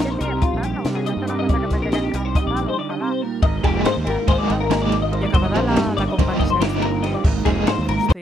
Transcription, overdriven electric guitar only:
3.64 G#3 A#3 D#4 G#4
4.28 G#3 A#3 D#4 G#4
4.70 G#3 A#3 D#4 G#4
5.55 G3 C4 D#4 G4
6.19 G3 C4 D#4 G4
6.61 G3 C4 D#4 G4
7.45 G#3 A#3 D#4 G#4
8.09 G#3 A#3

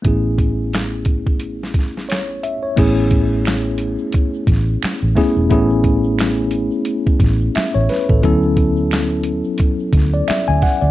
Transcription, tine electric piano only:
0.02 A3 B3 C#4 E4
0.08 G#4
2.09 C#5
2.43 E5
2.63 C#5
2.76 A3 B3 C#4 E4 G#4
5.15 A3 B3 C#4 E4 G#4
5.50 A3 B3 C#4 E4 G#4
7.56 E5
7.75 C#5
7.90 B4
8.09 A4
8.22 F#3 B3 C#4 E4 A4
10.14 D5
10.28 E5
10.48 G#5
10.63 F#5
10.81 D5

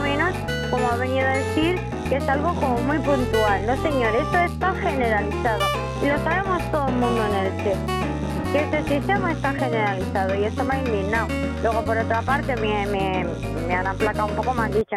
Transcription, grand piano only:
0.05 A3 B3 D4 E4
0.27 A3 B3 D4 F#4
0.41 A3 B3 D4 E4
0.77 A3 B3 D4 E4
1.19 A3 C4 E4 G#4
1.41 A3 C4 E4 G#4
1.55 A3 C4 E4 G#4
1.91 A3 C4 D#4 F#4
2.34 G3 B3 D4 F#4
2.55 G3 B3 D4 E4
2.69 G3 B3 D4 E4
3.05 G3 B3 D4 F#4
3.48 G#3 C4 D#4 G4
3.69 G#3 C4 D#4 G4
3.83 G#3 C4 D#4 F4
4.18 G#3 C4 D4 G4
4.61 G3 A#3 D4 F4
4.82 G3 A#3 D4 G4
4.95 G3 A#3 D4 G4
5.32 G3 A#3 D4 F4
5.73 G3 A#3 D4 E4
5.95 G3 A#3 D4 G4
6.09 G3 A#3 D4 E4
6.44 G3 A#3 D4 E4
6.87 F#3 A3 B3 D4
7.09 F#3 A3 B3 E4
7.23 F#3 A3 B3 E4
7.58 F#3 A3 B3 D4
8.01 F#3 A3 C4 D#4
8.22 F#3 A3 C4 D#4
8.35 F#3 A3 C4 D#4
8.72 E3 G#3 A#3 D#4
9.15 D#3 F#3 A#3 C#4
9.43 D#3 F#3 A#3 C#4
9.71 D#3 F#3 A#3 C#4
10.01 D#3 F#3 A#3 C#4
10.28 D#3 G3 G#3 B3
10.56 D#3 G3 G#3 B3
10.85 D3 F#3 G#3 B3
11.15 D3 F#3 G#3 B3
11.42 D#3 F#3 A#3 C#4
11.71 D#3 F#3 A#3 C#4
11.99 D#3 F#3 A#3 D#4
12.28 D#3 F#3 A#3 D#4
12.56 E3 G#3 A#3 C#4
12.85 E3 G#3 A#3 C#4
13.14 E3 G3 A#3 C#4
13.43 E3 G3 A#3 C#4
13.72 F#3 A#3 B3 C#4
14.00 F#3 A#3 B3 D#4
14.29 F#3 A#3 B3 C#4
14.57 F#3 A#3 B3 C#4

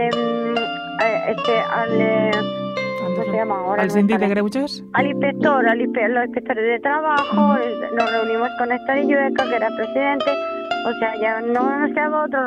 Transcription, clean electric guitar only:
0.13 D5
0.57 F5
1.01 E5
1.38 C#5
1.45 D5
2.33 D5
2.77 C5
7.18 D5
8.00 E5
8.07 F5
9.39 E5
10.20 D#5
10.27 E5
10.71 F5

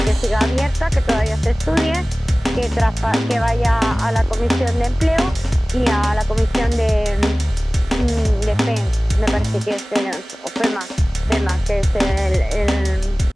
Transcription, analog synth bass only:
0.07 D1
0.33 D2
0.67 D1
0.92 D1
1.18 D2
1.43 D1
1.70 D2
2.04 D1
2.29 D1
2.55 D2
2.80 A1
3.06 A2
3.40 A1
3.65 A1
3.91 A2
4.16 F1
4.42 F2
4.76 F1
5.01 F1
5.27 F1
5.52 D1
5.78 D2
6.13 D1
6.38 D1
6.64 D2
6.89 D1
7.15 D2
7.49 D1
7.74 D1
8.00 D2
8.25 A1
8.51 A2
8.85 A1
9.10 A1
9.37 A2
10.98 D1
11.24 D2
11.58 D1
11.83 D1
12.09 D2
12.34 D1
12.61 D2
12.95 D1
13.20 D1

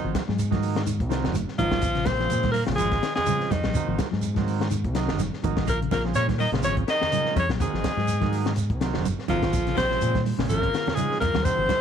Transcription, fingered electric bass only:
0.04 G#1
0.29 G#2
1.00 C2
1.25 F#1
1.59 G#1
1.83 A#1
2.07 A#1
2.32 A#2
2.68 A#1
2.79 G#1
3.52 F2
3.65 A#1
3.75 muted fingered electric bass stroke
3.88 G#1
4.13 G#2
4.85 C2
5.08 F#1
5.44 G#1
5.68 A#1
5.92 A#1
6.15 A#2
6.52 A#1
6.63 G#1
7.36 F2
7.50 A#1
7.60 muted fingered electric bass stroke
7.73 G#1
7.97 G#2
8.70 C2
8.94 F#1
9.29 G#1
9.53 A#1
9.78 A#1
10.02 A#2
10.39 A#1
10.50 G#1
11.22 F2
11.35 D#2
11.58 G#1

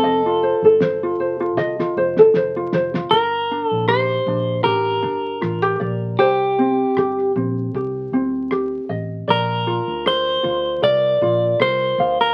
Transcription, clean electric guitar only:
Already playing: A4
3.11 A#4
3.66 A4
3.88 C5
4.64 A#4
6.19 G4
9.30 A#4
10.07 C5
10.84 D5
11.62 C5
12.21 A#4

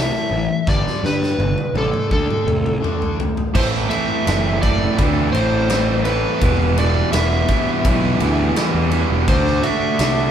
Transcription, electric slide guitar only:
0.00 E5
0.69 D5
1.06 B4
1.78 A4
2.12 A4
3.56 C5
3.90 E5
4.63 D5
5.33 C5
6.05 B4
6.79 D5
7.13 E5
9.29 C5
9.63 E5

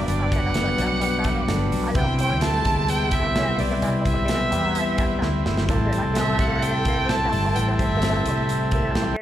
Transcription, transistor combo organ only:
Already playing: G3 D4 B4
1.95 C4 E4 G4 B4
5.68 C4 E4 G4 A4
8.72 E5
8.96 G5

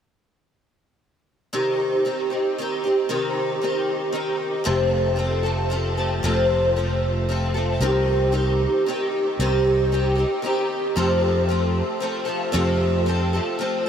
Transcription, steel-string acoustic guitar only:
1.53 C3 D#3 C4 D#4 G4
2.05 D#3 C4 D#4 G4
2.30 C4 D#4 G4
2.58 D#3 C4 D#4 G4
2.84 C4 D#4 G4
3.09 C3 D#3 C4 D#4 G4
3.62 D#3 C4 D#4 G4
4.12 D#3 C4 D#4 G4
4.64 F2 C3 F3 A3 C4 A4
5.16 F3 A3 C4 A4
5.43 F3 A3 C4 A4
5.70 F3 A3 C4 A4
5.97 F3 A3 C4 A4
6.23 F2 C3 F3 A3 C4 A4
6.76 F3 A3 C4 A4
7.29 F3 A3 C4 A4
7.54 A3 C4 A4
7.58 F3
7.81 C3 D#3 C4 D#4 G4
8.32 D#3 C4 D#4 G4
8.86 D#3 C4 D#4 G4
9.40 C3 D#3 C4 D#4 G4
9.92 D#3 C4 D#4 G4
10.15 C4 D#4 G4
10.42 D#3 C4 D#4 G4
10.96 F2 C3 F3 A3 C4 A4
11.49 F3 A3 C4 A4
12.00 F3 A3 C4 A4
12.25 F3 A3 C4 A4
12.52 F2 C3 F3 A3 C4 A4
13.06 F3 A3 C4 A4
13.33 F3 A3 C4 A4
13.59 F3 A3 C4 A4

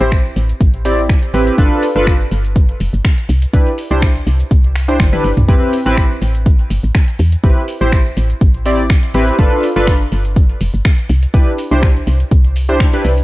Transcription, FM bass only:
0.01 A1
0.36 A1
0.61 A1
1.34 A1
1.58 G1
1.96 G1
2.31 G1
2.80 F1
2.93 G1
3.29 C2
3.53 C2
3.91 C2
4.27 C2
4.51 C2
5.00 G1
5.24 G1
5.37 C2
5.49 A1
5.86 A1
6.22 A1
6.70 G1
6.83 A1
7.19 E2
7.44 A1
7.81 A1
8.17 A1
8.41 A1
9.14 A1
9.39 G1
9.76 G1
10.12 G1
10.61 F1
10.74 G1
11.10 C2
11.34 C2
11.71 C2
12.07 C2
12.31 C2
13.05 C2

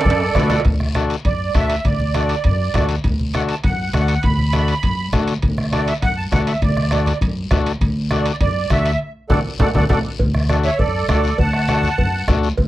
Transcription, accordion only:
Already playing: A4 D5
1.26 D5
1.55 E5
1.86 D5
2.45 D5
3.36 F#5
3.50 A5
3.64 F#5
3.94 F#5
4.22 B5
5.73 D5
5.88 E5
6.02 F#5
6.17 A5
6.32 F#5
6.47 E5
6.62 D5
8.12 D5
8.32 D5
8.42 D5
8.72 E5
9.30 A4 D5 F#5
9.60 A4 D5 F#5
9.75 A4 D5 F#5
9.89 A4 D5 F#5
10.49 A4 D5
10.64 C#5 E5
10.78 A4 D5
11.08 A4 D5
11.38 F#5 A5

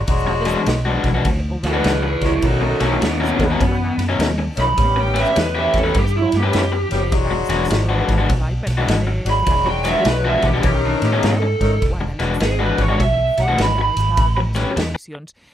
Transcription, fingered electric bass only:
0.08 E1
0.67 B1
1.04 B1
1.25 D2
1.63 D2
1.85 C#2
2.21 C#2
2.42 B1
2.80 B1
3.02 D#2
3.39 D#2
3.60 F#2
3.98 F#2
4.19 D#2
4.57 B1
4.78 A1
5.37 E2
5.74 E2
5.95 G2
6.33 G2
6.54 F#2
6.92 F#1
7.12 E1
7.49 E1
7.71 G#1
8.08 G#1
8.30 B1
8.67 B1
8.87 G#1
9.25 G#1
9.47 E1
10.05 B1
10.43 B1
10.64 B1
11.02 A2
11.24 G#2
11.61 G#2
11.82 E1
12.20 E1
12.41 G#1
12.78 G#1
13.00 B1
13.38 B1
13.58 G#1
13.97 G#1
14.18 A1
14.76 E2

